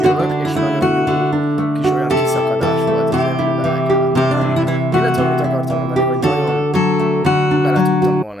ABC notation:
X:1
M:4/4
L:1/16
Q:"Swing 16ths" 1/4=116
K:Ador
V:1 name="Steel-string acoustic guitar"
F D2 E E2 F4 z6 | A4 A4 G8 | G D2 E E2 F4 z6 | A4 A4 F8 |]
V:2 name="Nylon-string guitar"
[D,A,DF]2 D2 A,2 A,2 D,2 D2 A,2 F2 | [C,G]2 E2 E,2 A,2 C,2 E2 E,2 G2 | C,2 E2 E,2 A,2 C,2 E2 E,2 G2 | [D,F]2 D2 F,2 A,2 D,2 D2 F,2 F2 |]